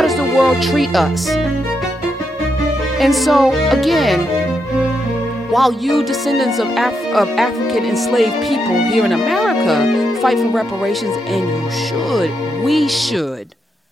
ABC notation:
X:1
M:3/4
L:1/16
Q:1/4=152
K:Bbm
V:1 name="Violin section"
=A2 A2 A2 A2 A2 A2 | z4 B4 B4 | z4 =A4 A4 | B4 c4 =A4 |
z4 B4 B4 | e2 d2 b2 g2 f2 e2 | e2 d2 e2 c2 B4 | f2 =d2 b2 g2 f2 e2 |
e2 d2 e2 c2 B4 | B12- | B12 |]
V:2 name="Violin section"
f8- f2 z2 | e2 d2 b2 g2 f2 e2 | e2 =d2 e2 d2 c4 | e2 d2 b2 g f e2 c2 |
c4 B6 z2 | [DB]2 [Fd]2 [DB]2 [Fd]2 [DB]2 [Fd]2 | [EB]2 [Ge]2 [EB]2 [Ge]2 [EB]2 [Ge]2 | [FA]2 [=DB]2 [FA]2 [DB]2 [FA]2 [DB]2 |
G2 [EB]2 G2 [EB]2 G2 [EB]2 | [FB]12- | [FB]12 |]
V:3 name="Cello section"
F8- F2 z2 | E2 D2 B2 G2 F2 E2 | E2 =D2 E2 D2 C4 | E2 D2 B2 G F E2 C2 |
C4 B,6 z2 | B4 F8 | E8 G4 | =D8 F4 |
G4 A4 G2 z2 | B,,12- | B,,12 |]
V:4 name="Viola section"
=A8- A2 z2 | z4 d4 d4 | e4 c8 | B4 e4 c4 |
d8- d2 z2 | B,4 B,4 B,4 | B,4 B,4 B,4 | B,4 B,4 B,4 |
B,4 B,4 B,4 | D12- | D12 |]
V:5 name="Double bass section" clef=bass
F,,4 F,,4 F,,4 | B,,,4 z8 | C,,4 z8 | D,,4 E,,4 F,,4 |
B,,,4 z8 | z12 | z12 | z12 |
z12 | z12 | z12 |]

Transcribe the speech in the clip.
does the world treat us? And so, again, while you, descendants of, Af- of African enslaved people here in America, fight for reparations, and you should, we should,